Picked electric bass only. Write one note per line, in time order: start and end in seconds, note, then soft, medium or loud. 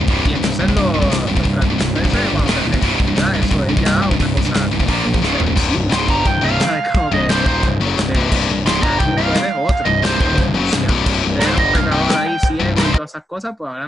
0.08 0.20 C1 medium
0.25 0.37 C1 medium
0.42 0.54 C1 medium
0.59 0.71 C1 medium
0.77 0.89 C1 medium
0.94 1.06 C1 medium
1.11 1.23 C1 medium
1.29 1.41 C1 medium
1.45 1.57 C1 medium
1.62 1.74 C1 medium
1.79 1.91 C1 medium
1.97 2.09 C1 medium
2.13 2.25 G1 medium
2.32 2.44 G1 medium
2.49 2.60 D#1 medium
2.65 2.77 D#1 medium
2.82 2.94 C1 medium
3.00 3.12 C1 medium
3.17 3.29 C1 medium
3.34 3.46 C1 medium
3.51 3.63 C1 medium
3.68 3.80 C1 medium
3.86 3.98 C1 medium
4.03 4.15 C1 medium
4.20 4.32 C1 medium
4.37 4.49 C1 medium
4.55 4.67 C1 medium
4.72 4.84 C1 medium
4.88 5.00 A#1 medium
5.06 5.18 A#1 medium
5.22 5.34 C#1 medium
5.40 5.52 C#1 medium
5.57 5.74 C1 medium
5.75 5.91 C1 medium
5.92 6.08 C#1 medium
6.09 6.25 G1 medium
6.26 6.42 C1 medium
6.43 6.59 C1 medium
7.12 7.28 C1 medium
7.29 7.45 C1 medium
7.46 7.62 D#1 loud
7.63 7.79 C1 medium
7.80 7.97 F#1 medium
7.98 8.14 C1 medium
8.15 8.31 C1 medium
8.32 8.48 C1 medium
8.49 8.65 C1 medium
8.66 8.83 C#1 loud
8.83 9.00 G1 medium
9.00 9.17 C1 medium
9.18 9.34 C1 loud
9.87 10.03 C1 medium
10.04 10.20 C1 medium
10.20 10.37 D#1 medium
10.38 10.54 C1 medium
10.55 10.71 F#1 medium
10.73 10.89 C1 medium
10.89 11.06 C1 medium
11.07 11.23 C1 medium
11.25 11.40 C1 medium
11.42 11.57 C#1 medium
11.58 11.74 G1 loud
11.75 11.91 C1 medium
11.92 12.08 C1 loud
12.60 12.77 C1 medium
12.77 12.94 C1 loud
12.94 12.99 D#1 loud